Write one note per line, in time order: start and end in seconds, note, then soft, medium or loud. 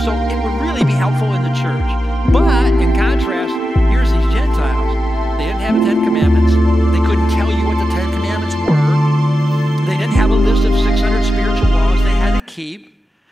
0.00 0.77 C2 loud
0.00 2.23 A#3 medium
0.00 2.24 D4 medium
0.00 2.25 D#4 medium
0.00 2.27 G4 medium
0.00 2.24 A#4 medium
0.00 2.24 F5 medium
0.00 5.68 G5 medium
0.00 12.40 C6 medium
0.81 1.81 C3 loud
1.79 2.26 A#1 loud
2.25 3.23 A1 loud
2.25 5.67 B3 medium
2.25 5.68 C4 medium
2.25 10.11 A4 medium
2.25 5.69 E5 medium
2.31 5.70 E4 medium
2.31 2.38 F#4 medium
2.40 5.74 G4 medium
3.76 5.69 A1 loud
5.69 9.60 A3 medium
5.69 9.62 C4 medium
5.73 9.63 E4 medium
5.73 10.11 D5 medium
5.73 10.11 A5 medium
5.77 9.64 F4 medium
6.22 8.20 D2 loud
8.19 8.65 F2 loud
8.68 10.11 D3 loud
10.12 11.59 F1 loud
10.12 12.40 G#3 medium
10.12 12.40 C4 medium
10.12 12.40 D#5 medium
10.12 12.40 F5 medium
10.18 12.40 D#4 medium
10.18 10.25 F#4 medium
10.27 12.40 G4 medium
11.63 12.40 F1 loud